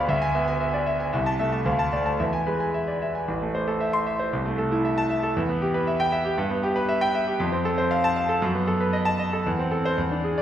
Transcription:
Already playing: D2 B3 D5 E5 F5 B5
0.09 D2 E5
0.22 G#5
0.35 B3 E5
0.48 G#5
0.60 E5
0.74 D5
0.86 E5
1.00 G#5
1.13 C2 E5
1.26 A5
1.40 A3 E5
1.52 A5
1.66 D2 F5
1.79 A5
1.93 A3 D5
2.06 A5
2.20 E2 E5
2.33 G#5
2.47 G#3 B4
2.60 G#5
2.74 E5
2.88 D5
3.02 E5
3.15 G#5
3.28 A1
3.42 A3
3.55 C5
3.68 A4
3.80 E5
3.93 C6
4.07 E5
4.19 C5
4.33 C2
4.46 A3
4.58 A4
4.72 E4
4.85 E5
4.98 A5
5.10 E5
5.23 A4
5.37 E2
5.49 B3
5.62 G4
5.74 B4
5.87 E5
6.00 G5
6.12 E5
6.25 G4
6.38 G2
6.50 B3
6.63 G4
6.76 B4
6.89 E5
7.01 G5
7.15 E5
7.27 G4
7.40 F2
7.52 C4
7.65 A4
7.78 C5
7.91 F5
8.04 A5
8.16 F5
8.29 A4
8.42 F#2
8.55 B3
8.68 A4
8.80 B4
8.93 D#5
9.05 A5
9.19 D#5
9.33 A4
9.46 E2
9.59 C4
9.71 A4
9.85 C5
9.98 E2
10.11 D4
10.24 G#4
10.38 D5

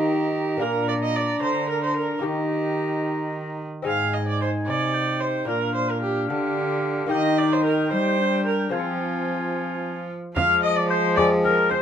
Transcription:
Already playing: D#3 A#3 D#4 G4 A#5
0.57 A#3 D4 F4 A#5
0.61 A#2 A#4
0.89 D5
1.03 D#5
1.16 D5
1.41 D3 C5
1.70 A#4
1.84 C5
1.97 A#4
2.19 A#3 D#4 G4 A#5
2.23 D#3 D#4 G4
3.82 G#2 C4 D#4 G#4
3.87 G#2 F5 G#5
4.14 D#5
4.28 D5
4.42 C5
4.67 C3 D5
4.94 G5
5.21 C5
5.45 A#2 A#3 D4 F4 A#4 F5
5.50 A#2
5.75 C5
5.90 A#4
6.03 G4
6.30 D3 G4
7.06 D#3 A#3 D#4 G4
7.10 D#3 D#5 G5
7.38 D5
7.53 C5
7.65 A#4
7.91 G3 C5
8.19 D4
8.46 A#4
8.69 F3 G#3 C4 F4 G#5
8.73 F3 F4
10.36 F3 G#3 F5, frame drum
10.63 D#5
10.76 D5
10.89 C5
11.16 G#3 C4 G#4 D5, frame drum
11.44 A#4, frame drum
11.70 C5, frame drum

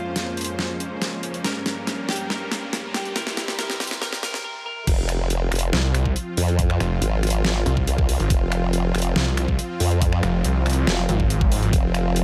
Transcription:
Already playing: F2 F3 G#3 A#3 C#4 F4 C5, riser
0.16 snare, closed hi-hat
0.37 closed hi-hat
0.41 closed hi-hat
0.45 closed hi-hat
0.59 snare
0.80 closed hi-hat
1.02 snare, closed hi-hat
1.23 closed hi-hat
1.34 closed hi-hat
1.44 G2 G3 G4 A#4, snare, closed hi-hat
1.66 snare, closed hi-hat
1.86 C6, snare, closed hi-hat
2.09 G4, snare, closed hi-hat
2.12 closed hi-hat
2.16 closed hi-hat
2.22 A#5
2.30 A#4, snare
2.52 snare, closed hi-hat
2.73 snare, closed hi-hat
2.94 G4, snare, closed hi-hat
3.05 closed hi-hat
3.16 C2 C3 G3 E4 G4 A#4, snare, closed hi-hat
3.27 snare
3.37 snare, closed hi-hat
3.48 snare
3.59 A#4, snare, closed hi-hat
3.70 snare
3.80 snare, closed hi-hat
3.84 closed hi-hat
3.87 snare, closed hi-hat
4.02 A#4, snare
4.13 snare
4.23 A#4, snare, closed hi-hat
4.34 snare
4.44 A#4
4.66 A#4
4.87 F1 F3 C4 F4, kick, closed hi-hat, crash
5.09 finger snap, closed hi-hat
5.30 closed hi-hat
5.52 F1 F5, finger snap, closed hi-hat
5.55 closed hi-hat
5.59 closed hi-hat
5.73 C2, snare
5.95 finger snap, closed hi-hat
6.06 kick
6.16 closed hi-hat
6.37 F2, open hi-hat
6.48 closed hi-hat
6.59 kick, closed hi-hat
6.70 finger snap
6.80 F1, finger snap, closed hi-hat
7.02 G#1, closed hi-hat
7.23 finger snap, closed hi-hat
7.27 closed hi-hat
7.30 closed hi-hat
7.45 snare
7.66 C2, closed hi-hat
7.77 kick
7.87 C2, closed hi-hat
7.98 kick
8.09 open hi-hat
8.20 G#1, closed hi-hat
8.30 F1, kick, closed hi-hat
8.52 finger snap, closed hi-hat
8.73 closed hi-hat
8.95 F1, finger snap, closed hi-hat
8.98 closed hi-hat
9.02 closed hi-hat
9.16 C2, snare
9.37 finger snap, closed hi-hat
9.48 kick
9.59 closed hi-hat
9.80 F2, open hi-hat
9.91 closed hi-hat
10.02 kick, closed hi-hat
10.13 finger snap
10.23 F1, finger snap, closed hi-hat
10.44 C2, closed hi-hat
10.66 finger snap, closed hi-hat
10.70 closed hi-hat
10.73 closed hi-hat
10.87 F1, snare
11.09 G#1, closed hi-hat
11.20 kick
11.30 closed hi-hat
11.41 kick
11.52 open hi-hat
11.63 closed hi-hat
11.73 F1 F4, kick, closed hi-hat
11.95 finger snap, closed hi-hat
12.16 closed hi-hat

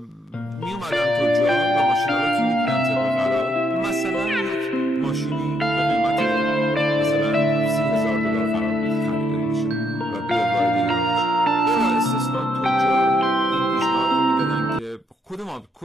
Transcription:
0.34 A#2
0.62 A#4
0.91 F4 D5
1.21 D4
1.49 F4 G5
1.79 A#4
2.09 D4 F5
2.38 A#3
2.67 C3 E5
2.96 C5
3.26 G4
3.56 E4
3.85 G4
4.14 C5
4.44 E4
4.73 C4
5.02 D2
5.32 E4
5.61 A3 F5
5.90 D3
6.18 A3 C5
6.48 E4
6.76 D3 D5
7.08 A2
7.34 D2 E5
7.65 E4
7.95 A3
8.24 D3
8.54 A3
8.83 E4
9.13 D3
9.42 A2
9.70 A#2 F3 A#3 D4 A#4 G6
10.01 A#4
10.29 F4 F5 F6
10.60 D4
10.88 F4 A#5 F6
11.17 A#4 E6
11.46 D4 A5
11.76 A#3 D6
12.06 C3 E3 G3 C4 C5 E6
12.35 C5
12.64 G4 G5 E6
12.94 E4
13.22 G4 C6 G6
13.52 C5 E6
13.82 E4 A#5
14.10 C4 E6
14.39 D2 F3 D4 A4 G6
14.69 E4

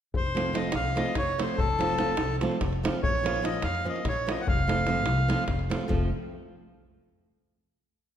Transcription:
0.14 F1 C5, davul low
0.26 davul high
0.35 F3 A3 C4 F4, davul high
0.46 davul high
0.53 F3 A3 C4 F4 D#5, davul high
0.64 davul high
0.72 C2 F5, davul high
0.85 davul high
0.96 F3 A3 C4 F4 D#5, davul high
1.06 davul high
1.15 F1 C#5, davul high, davul low
1.29 davul high
1.38 F3 A3 C4 F4 C5, davul high
1.49 davul high
1.58 F1 A4, davul low
1.70 davul high
1.79 F3 A3 C4 F4, davul high
1.89 davul high
1.98 F3 A3 C4 F4, davul high
2.09 davul high
2.17 C2, davul high
2.28 davul high
2.41 F3 A3 C4 F4, davul high
2.51 davul high
2.61 F1, davul high, davul low
2.73 davul high
2.83 F3 A3 C4 F4, davul high
3.03 A#1 C#5, davul low
3.15 davul high
3.23 F3 A#3 C#4 F4, davul high
3.36 davul high
3.42 F3 A#3 C#4 F4 D#5, davul high
3.54 davul high
3.62 F2 F5, davul high
3.75 davul high
3.84 F3 A#3 C#4 F4
3.89 D#5
3.96 davul high
4.05 A#1 C#5, davul high, davul low
4.27 F3 A#3 C#4 F4 D#5, davul high
4.39 F#5, davul high
4.47 F1 F5, davul low
4.59 davul high
4.67 F3 A3 C4 F4, davul high
4.78 davul high
4.87 F3 A3 C4 F4, davul high
4.97 davul high
5.06 C2, davul high
5.18 davul high
5.28 F3 A3 C4 F4, davul high
5.39 davul high
5.47 F1, davul high, davul low
5.59 davul high
5.70 F3 A3 C4 F4, davul high
5.81 davul high
5.88 F1 F3 A3 C4 F4, davul low

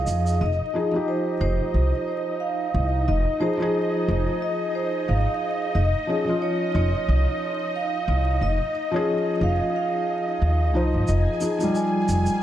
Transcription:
Already playing: F3 C#4 G#4 D#5 F5
0.07 F2, shaker
0.26 shaker
0.41 F1 D#5
0.73 F3 D#4 G#4
0.91 F3 D#4
0.96 G4
1.08 C5
1.41 F1 C5
1.74 C2
2.40 F5
2.74 C2
3.08 F1 D#5
3.40 F3 D#4 G#4 C5
3.57 F3 D#4
3.62 G#4
4.08 F1
4.42 D#5
4.75 C5
5.08 G#1 F5
5.75 F1 D#5
6.07 F3 C#4 G#4
6.25 F3 C#4
6.29 F4
6.42 C#5
6.75 F1 C#5
7.09 C2
7.76 F5
8.08 C2
8.41 F1 D#5
8.91 F3 C#4
8.96 G#4
9.41 F1 F5
9.76 F5
10.42 D#2
10.74 C2 F3 D#4 C5
10.94 G#1
11.08 F1 D#5 G#5, shaker
11.40 F3 D#4 G#4, shaker
11.58 F3 D#4, shaker
11.63 G3
11.75 G#5, shaker
12.09 F1, shaker
12.26 shaker

